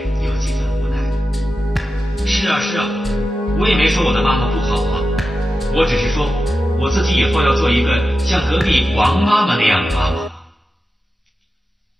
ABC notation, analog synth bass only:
X:1
M:4/4
L:1/16
Q:"Swing 16ths" 1/4=70
K:G#m
V:1 name="Analog synth bass" clef=bass
G,,,6- G,,, G,,,3 B,,, z3 D,,, z | G,,,6- G,,, G,,,3 D,,,2 F,,,2 D,,2 | C,,6- C,, C,,3 E,, z3 G,,, z |]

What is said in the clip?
有几分无奈：“是啊，是啊，我也没说我的妈妈不好啊，我只是说我自己以后要做一个像隔壁王妈妈那样的妈妈。